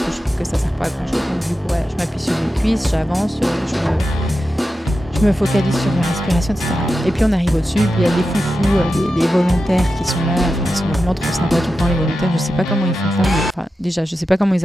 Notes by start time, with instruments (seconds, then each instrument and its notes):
0.26 picked electric bass D1, kick, closed hi-hat
0.54 picked electric bass D1, kick, closed hi-hat
0.83 picked electric bass C2, closed hi-hat
1.12 snare, closed hi-hat
1.40 picked electric bass G1, closed hi-hat
1.69 picked electric bass D1, kick, closed hi-hat
1.98 picked electric bass D1, closed hi-hat
2.27 picked electric bass D1, snare, closed hi-hat
2.56 picked electric bass C2, kick, closed hi-hat
2.84 picked electric bass D1, kick, closed hi-hat
3.14 closed hi-hat
3.42 picked electric bass C2, snare, closed hi-hat
3.71 picked electric bass G1, snare
3.86 floor tom
4.00 picked electric bass D1, overdriven electric guitar D2, kick, closed hi-hat
4.29 picked electric bass D1, overdriven electric guitar D2, closed hi-hat
4.58 snare, closed hi-hat
4.85 picked electric bass D1, overdriven electric guitar D2, kick, closed hi-hat
5.14 picked electric bass D1, overdriven electric guitar D2, kick, closed hi-hat
5.43 picked electric bass C2, overdriven electric guitar C3, closed hi-hat
5.73 snare, closed hi-hat
6.02 picked electric bass G1, overdriven electric guitar G2, closed hi-hat
6.30 picked electric bass D1, overdriven electric guitar D2, kick, closed hi-hat
6.60 picked electric bass D1, overdriven electric guitar D2, closed hi-hat
6.88 picked electric bass D1, overdriven electric guitar D2, snare, closed hi-hat
7.18 kick, closed hi-hat
7.47 picked electric bass D1, overdriven electric guitar D2, kick, closed hi-hat
7.76 picked electric bass A1, overdriven electric guitar A2, closed hi-hat
8.03 picked electric bass F1, overdriven electric guitar F2, snare, closed hi-hat
8.34 picked electric bass D1, overdriven electric guitar D2, closed hi-hat
8.63 picked electric bass D1, overdriven electric guitar D2, lead electric guitar D5, kick, closed hi-hat
8.92 picked electric bass D1, overdriven electric guitar D2, closed hi-hat
9.20 lead electric guitar A4, snare, closed hi-hat
9.49 picked electric bass D1, overdriven electric guitar D2, lead electric guitar G4, kick, closed hi-hat
9.69 lead electric guitar A4
9.78 picked electric bass D1, overdriven electric guitar D2, kick, closed hi-hat
9.83 lead electric guitar A4
10.07 picked electric bass C2, overdriven electric guitar C3, closed hi-hat
10.36 snare, closed hi-hat
10.65 picked electric bass G1, overdriven electric guitar G2, closed hi-hat
10.92 picked electric bass D1, overdriven electric guitar D2, kick, closed hi-hat
11.21 picked electric bass D1, overdriven electric guitar D2, closed hi-hat
11.51 picked electric bass D1, overdriven electric guitar D2, snare, closed hi-hat
11.79 picked electric bass C2, overdriven electric guitar C3, kick, closed hi-hat
12.07 overdriven electric guitar D2
12.65 overdriven electric guitar C3
12.94 overdriven electric guitar G2
13.24 overdriven electric guitar D2 A2 D3, picked electric bass D2, electric slide guitar A5, kick, crash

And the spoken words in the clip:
que je trouve que ça sert pas à grand chose. Donc, du coup, voilà, je m'appuie sur mes cuisses, j'avance, je me je me focalise sur ma respiration, etc. Et puis on arrive au-dessus, puis il y a des foufous, euh, des, volontaires qui sont là. Enfin, ils sont vraiment trop sympas tout le temps, les volontaires. Je sais pas comment ils font ça, mais enfin, déjà, je sais pas comment ils